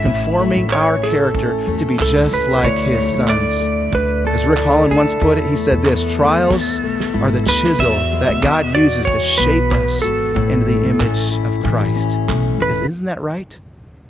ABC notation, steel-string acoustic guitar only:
X:1
M:4/4
L:1/8
Q:"Swing 16ths" 1/4=93
K:A
V:1 name="Steel-string acoustic guitar"
[A,,A,CE] A, C A, C A, E C | [D,E] A, D A, D A, E D | [E,,E] A, B, A, B, A, E B, | [E,,F] G, B, F E, B,2 F |
[A,,E] A, C E E, C A, E |]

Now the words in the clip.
conforming our character to be just like His sons. As Rick Holland once put it, he said this Trials are the chisel that God uses to shape us into the image of Christ. Is, isn't that right?